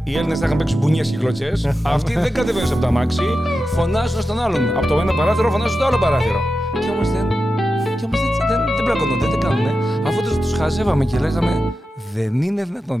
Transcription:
Already playing: A1
0.15 G3 B3 C#4 E4
0.43 A1 G3 B3 C#4 E4
0.70 A2
1.52 A1
2.35 G3 B3 C#4 E4
2.62 E1 G#3 B3 D4 F#4
2.90 E2
3.19 D5
3.46 B4
3.72 E1
4.54 G#3 B3 D4 F#4 B4
4.81 E1 B2 G#3 D4 F#4 D5
5.09 E2 C5
5.65 D5
5.91 E1 C5
6.20 B4
6.73 G#3 B3 D4 F#4 A4
7.01 A1 G3 B3 C#4 E4
7.29 A2 A4
7.59 G4
7.86 A4
8.11 A1 C#5
8.41 E5
8.68 C#5
8.93 G3 B3 C#4 E4 C5
9.20 A1 G3 B3 C#4 E4 C#5
9.49 A2 A4
10.06 G#4
10.31 E1 G#3 B3 D4 F#4
10.86 F#1
11.13 G#1 G#3 B3 D4 F#4
11.41 A1 G3 B3 C#4 E4 A4

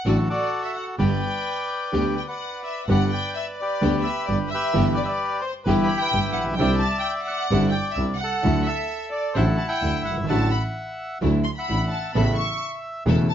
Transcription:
0.05 A1 A2 D3 F#3 A3 D4 F#4 A4 D5
0.30 F#4 A4 D5
0.63 E5
0.74 F#5
0.98 G1 G2 D3 G3 B3 D4 G4 B4 D5 G5
1.92 D2 D3 G3 B3 D4 G4
2.16 G5
2.28 B4 D5 F#5
2.64 E5
2.88 G1 G2 D3 G3 B3 D4 G4 D5 F#5
2.92 B4
3.12 G5
3.34 E5
3.56 D5
3.62 G4 B4
3.81 D2 D3 G3 B3 D4 G4
4.02 E5
4.25 G1 G2 B3 D5
4.30 D4 G4
4.48 E5
4.54 G4 B4
4.73 G1 G2 E3 G3 B3 E4 G4
4.95 D5
5.04 E5
5.08 D5
5.41 C5
5.64 G1 G2 E3 G3 B3 E4 G4 B4
5.68 B3 E4 G4
5.84 B5
5.97 G5
6.02 B4 E5
6.13 G1 G2 B3 E4 G4
6.33 A#1 F#5
6.43 A1
6.48 A#1
6.53 B1 G5
6.58 C2 C3 D3 G3 C4 D4 E4 D5 E5
6.78 A5
6.99 G5
7.04 G5
7.22 F#5
7.27 D5 F#5
7.51 G1 G2 D3 G3 C4 D4 E4
7.70 G5
7.91 E5
7.95 C2 C3 C4 D4 E4 E5
8.15 F#5
8.21 A4 F#5
8.43 D2 D3 F#3 A3 D4 E4
8.62 E5
8.68 A4
9.12 D5
9.34 A1 A2 D3 F#3 A3 D4 E4 C5 F#5
9.57 A5
9.69 E5 G5
9.82 D2 D3 F#3 D4 E4
10.04 G1 F#5
10.11 F#1
10.17 G1
10.24 G#1 A5
10.28 A1 A2 D3 F#3 A3 D4 E4 E5 F#5 A5
10.51 B5
11.21 D2 D3 F#3 A3 D4 E4
11.44 C6
11.56 E5 F#5 B5
11.69 A1 A2 F#3 D4 E4
11.90 A5
11.95 A5
12.15 A1 A2 C#3 A3 B3 C#4 E4 A4 E5 B5
12.36 C#6
13.05 E1 E2 C#3 A3 B3 C#4 E4 A4
13.29 A5

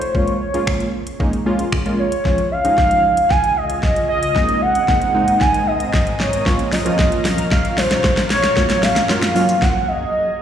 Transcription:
Already playing: C5
0.02 closed hi-hat
0.14 G#3 A#3 C#4 F4 C#5, kick
0.28 closed hi-hat
0.41 C#5
0.54 G#3 A#3 C#4 F4, closed hi-hat
0.67 finger snap, kick
0.80 closed hi-hat
1.07 closed hi-hat
1.20 G#3 A#3 C#4 D#4, kick
1.33 closed hi-hat
1.46 G#3 A#3 C#4 F4
1.59 closed hi-hat
1.72 finger snap, kick
1.85 G#3 A#3 C#4 F4, closed hi-hat
1.99 C#5
2.12 closed hi-hat
2.25 C#2 C#3 F3 G#3 C#4 F4 G#4, kick, snare
2.38 closed hi-hat
2.51 C#4 F4 F5
2.64 F3 G#3 C#4 D#4, closed hi-hat
2.78 kick, snare
2.91 closed hi-hat
3.17 closed hi-hat
3.30 G#5, kick, snare
3.44 closed hi-hat
3.57 D#5
3.70 closed hi-hat
3.83 kick, snare
3.96 closed hi-hat
4.09 D#5
4.23 closed hi-hat
4.36 G#2 G#3 A#3 C4 D#4 A#4 D#5, kick, snare
4.49 closed hi-hat
4.62 F#5
4.75 closed hi-hat
4.88 G#3 A#3 C4 D#4, kick, snare
5.02 closed hi-hat
5.14 G#3 A#3 C4 D#4
5.28 closed hi-hat
5.41 G#5, kick, snare
5.54 closed hi-hat
5.67 D#5
5.80 closed hi-hat
5.94 kick, snare
6.07 closed hi-hat
6.19 C#5, snare
6.33 closed hi-hat
6.46 A#2 F3 A#3 C#4 F4 F5, kick, snare
6.59 closed hi-hat
6.72 C#4 F4 D#5, snare, open hi-hat
6.85 F3 A#3 C#4 F4, closed hi-hat
6.99 kick, snare
7.12 closed hi-hat
7.25 snare, open hi-hat
7.38 closed hi-hat
7.51 F5, kick, snare
7.65 closed hi-hat
7.77 C5, snare, open hi-hat
7.91 snare, closed hi-hat
8.04 kick, snare
8.17 snare, closed hi-hat
8.30 C#5, snare, open hi-hat
8.44 snare, closed hi-hat
8.56 F#2 F#3 A#3 C#4 F4 G#4, kick, snare, shaker
8.70 snare, closed hi-hat, shaker
8.83 F5, snare, open hi-hat, shaker
8.96 snare, closed hi-hat, shaker
9.09 F#3 A#3 C#4 F4, snare, shaker
9.23 snare, closed hi-hat, shaker
9.35 F#3 A#3 C#4 F4, open hi-hat, shaker
9.49 closed hi-hat, shaker
9.62 F#5, kick, snare
9.88 D#5

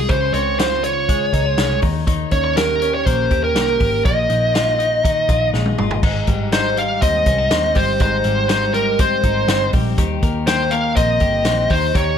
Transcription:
Already playing: G#3 C4 F4 G#4
0.09 C#2 C#3 C5, kick, closed hi-hat
0.33 C#2 C4 C#5, closed hi-hat
0.59 F4 C5, snare, closed hi-hat
0.84 C#5, closed hi-hat
1.09 G#3, kick, closed hi-hat
1.33 C#2 D#4, kick, closed hi-hat
1.46 F4
1.57 C2 G#3, snare, closed hi-hat
1.82 D#2 D#3, kick, open hi-hat
2.07 D#3, kick, closed hi-hat
2.31 D#2 C#4 C#5, kick, closed hi-hat
2.44 C#5
2.57 G4 A#4, snare, closed hi-hat
2.82 C#4, closed hi-hat
2.94 C#5
3.05 A#1 A#3 C5, kick, closed hi-hat
3.31 D#2 G4, kick, closed hi-hat
3.44 A#4
3.55 C2 A#3, snare, closed hi-hat
3.80 G#1 G4, kick, open hi-hat
4.05 A#1 A#2 D#5, kick, closed hi-hat
4.30 A#1 D#4, closed hi-hat
4.54 F4, snare, closed hi-hat
4.79 D#4, closed hi-hat
5.04 D#3, kick, closed hi-hat
5.29 A#1 F4, kick, closed hi-hat
5.54 A#1 G#3, snare
5.66 high tom
5.78 G#1 F4, mid tom
5.91 floor tom
6.03 G#1 G#2 D#4, kick, crash
6.27 G#1 G3, kick, closed hi-hat
6.52 D#4 C5, snare, closed hi-hat
6.77 G3 F5, closed hi-hat
7.02 D#2 C4 D#5, kick, closed hi-hat
7.26 C2 C#4, kick, closed hi-hat
7.38 D#4
7.51 D#2 C4, snare, closed hi-hat
7.75 G1 G3 C5, kick, open hi-hat
8.00 G#1 G#2 D#4 C5, kick, closed hi-hat
8.24 G#1 G3, closed hi-hat
8.49 D#4 C5, snare, closed hi-hat
8.74 G3 A#4, closed hi-hat
8.99 C4 C5, kick, closed hi-hat
9.23 G#1 D#4, kick, closed hi-hat
9.48 G1 C4, snare, closed hi-hat
9.73 A#1 G3, kick, open hi-hat
9.98 D#2 D#3 G4, kick, closed hi-hat
10.22 D#2 A#3, kick, closed hi-hat
10.47 G4 C5, snare, closed hi-hat
10.71 A#3 F5, closed hi-hat
10.96 A#1 C4 D#5, kick, closed hi-hat
11.20 G1 G4, kick, closed hi-hat
11.45 A#1 C4, snare, closed hi-hat
11.70 D#2 D#3 C5, kick, open hi-hat
11.94 D#2 D#3 G4 C#5, kick, closed hi-hat

